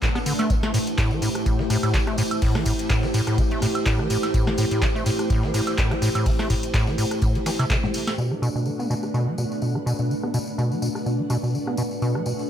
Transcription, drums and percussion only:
0.02 kick, snare, clap, closed hi-hat, tambourine
0.15 cross-stick, tambourine
0.26 open hi-hat, ride, tambourine
0.39 snare, closed hi-hat, tambourine, high woodblock
0.50 kick, closed hi-hat, tambourine
0.63 cross-stick, snare
0.74 open hi-hat, ride, tambourine
0.87 closed hi-hat, tambourine
0.98 kick, cross-stick, snare, clap, closed hi-hat, tambourine
1.11 tambourine
1.22 open hi-hat, ride, tambourine
1.35 cross-stick, closed hi-hat, tambourine
1.46 kick, closed hi-hat, tambourine
1.59 snare
1.70 cross-stick, open hi-hat, ride, tambourine
1.83 snare, closed hi-hat, tambourine, high woodblock
1.94 kick, snare, clap, closed hi-hat, tambourine
2.07 cross-stick, closed hi-hat
2.18 open hi-hat, ride, tambourine
2.31 closed hi-hat, tambourine, high woodblock
2.42 kick, closed hi-hat, open hi-hat, tambourine
2.55 cross-stick, snare
2.66 kick, open hi-hat, ride, tambourine
2.79 closed hi-hat, tambourine
2.90 kick, cross-stick, snare, clap, closed hi-hat, tambourine
3.03 snare, tambourine
3.14 open hi-hat, ride, tambourine
3.27 cross-stick, closed hi-hat, tambourine
3.38 kick, closed hi-hat, tambourine
3.51 closed hi-hat
3.62 cross-stick, open hi-hat, ride, tambourine
3.75 closed hi-hat, tambourine, high woodblock
3.86 kick, snare, clap, closed hi-hat, tambourine
3.99 cross-stick
4.10 open hi-hat, ride, tambourine
4.23 snare, closed hi-hat, tambourine, high woodblock
4.34 kick, closed hi-hat, tambourine
4.47 cross-stick, snare
4.58 open hi-hat, ride, tambourine
4.71 closed hi-hat, tambourine
4.82 kick, cross-stick, snare, clap, closed hi-hat, tambourine
4.96 tambourine
5.06 open hi-hat, ride, tambourine
5.19 cross-stick, closed hi-hat, tambourine
5.30 kick, closed hi-hat, tambourine
5.43 snare
5.54 cross-stick, open hi-hat, ride, tambourine
5.67 snare, closed hi-hat, tambourine, high woodblock
5.78 kick, snare, clap, closed hi-hat, tambourine
5.91 cross-stick, closed hi-hat
6.02 open hi-hat, ride, tambourine
6.15 closed hi-hat, tambourine, high woodblock
6.26 kick, closed hi-hat, open hi-hat, tambourine
6.39 cross-stick, snare, tambourine
6.50 kick, open hi-hat, ride, tambourine
6.63 closed hi-hat, tambourine
6.74 kick, cross-stick, snare, clap, closed hi-hat, tambourine
6.87 snare, tambourine
6.98 open hi-hat, ride, tambourine
7.11 cross-stick, closed hi-hat, tambourine
7.22 kick, closed hi-hat, tambourine
7.35 closed hi-hat
7.46 cross-stick, snare, open hi-hat, ride, tambourine
7.59 snare, closed hi-hat, tambourine, high woodblock
7.70 kick, snare, clap, closed hi-hat, tambourine
7.83 snare, high tom
7.94 open hi-hat, ride, tambourine
8.07 snare, closed hi-hat, tambourine, high woodblock
8.18 tambourine
8.31 cross-stick
8.43 tambourine
8.56 tambourine
8.66 cross-stick, tambourine
8.80 tambourine
8.91 tambourine
9.03 cross-stick, tambourine
9.14 tambourine
9.38 cross-stick, tambourine
9.51 closed hi-hat, tambourine
9.62 tambourine
9.75 cross-stick
9.87 tambourine
9.99 closed hi-hat, tambourine
10.10 closed hi-hat, tambourine
10.23 cross-stick
10.34 tambourine
10.47 closed hi-hat, tambourine
10.58 cross-stick, tambourine
10.72 tambourine
10.82 tambourine
10.95 cross-stick, closed hi-hat, tambourine
11.06 closed hi-hat, tambourine
11.30 cross-stick, tambourine
11.43 closed hi-hat, tambourine
11.54 closed hi-hat, tambourine
11.67 cross-stick
11.77 tambourine
11.91 closed hi-hat, tambourine
12.02 closed hi-hat, tambourine
12.15 cross-stick
12.26 tambourine
12.39 closed hi-hat, tambourine

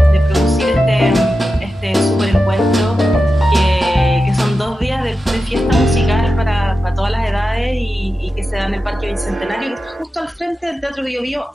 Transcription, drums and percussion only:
0.34 snare, hi-hat pedal
0.60 snare
0.74 brush sweep, kick
1.14 snare, hi-hat pedal
1.39 snare
1.54 brush sweep, kick
1.94 snare, hi-hat pedal
2.19 snare
2.33 brush sweep, kick
2.73 snare, hi-hat pedal
2.99 snare
3.13 brush sweep, kick
3.54 snare, hi-hat pedal
3.81 snare
3.95 brush sweep, kick
4.38 snare, hi-hat pedal
4.81 brush sweep, kick
5.26 snare, hi-hat pedal
5.55 snare
5.72 kick, crash
6.02 cymbal swell

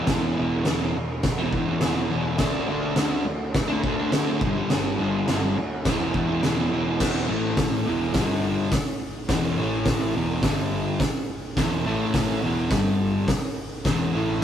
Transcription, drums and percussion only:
0.07 kick, snare, crash
0.65 snare, crash
1.23 kick, snare, crash
1.53 kick
1.81 snare, crash
2.38 kick, snare, crash
2.96 snare, crash
3.54 kick, snare, crash
3.84 kick
4.12 snare, crash
4.41 kick
4.70 snare, crash
5.28 snare, crash
5.85 kick, snare, crash
6.14 kick
6.43 snare, crash
7.00 kick, snare, crash
7.57 kick, snare, open hi-hat
8.14 kick, snare, open hi-hat
8.72 kick, snare, open hi-hat
9.29 kick, snare, open hi-hat
9.85 kick, snare, open hi-hat
10.43 kick, snare, open hi-hat
11.00 kick, snare, open hi-hat
11.57 kick, snare, open hi-hat
12.14 kick, snare, open hi-hat
12.71 kick, snare, open hi-hat
13.28 kick, snare, open hi-hat
13.85 kick, snare, open hi-hat

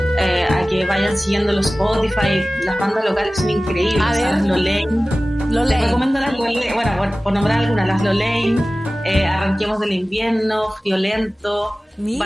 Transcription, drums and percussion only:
0.20 riq, darbuka tek, frame drum
0.49 riq, frame drum, darbuka dum
1.07 riq, darbuka tek, frame drum
1.64 riq, frame drum, darbuka dum
1.93 riq, darbuka tek, frame drum
2.22 riq, frame drum, darbuka dum
2.79 riq, darbuka tek, frame drum
3.37 riq, frame drum, darbuka dum
3.67 riq, darbuka tek, frame drum
3.95 riq, frame drum, darbuka dum
4.53 riq, darbuka tek, frame drum
5.11 riq, frame drum, darbuka dum
5.40 riq, darbuka tek, frame drum
5.68 riq, darbuka dum, frame drum
6.26 riq, darbuka tek, frame drum
6.40 riq, darbuka ka
6.55 riq, darbuka tek
6.69 riq, darbuka ka
6.83 riq, frame drum, darbuka dum
7.12 riq, darbuka tek, frame drum
7.41 riq, frame drum, darbuka dum
7.99 riq, darbuka tek, frame drum
8.56 riq, frame drum, darbuka dum
8.85 riq, darbuka tek, frame drum
9.14 riq, frame drum, darbuka dum

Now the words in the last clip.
eh, a que vayan siguiendo los Spotify, las bandas locales son increíbles, A ver. las Lolane, Lolane. te recomiendo las Lolane, bueno, por, por nombrar algunas, las Lolane, eh, Arranquemos del Invierno, Violento, Mira.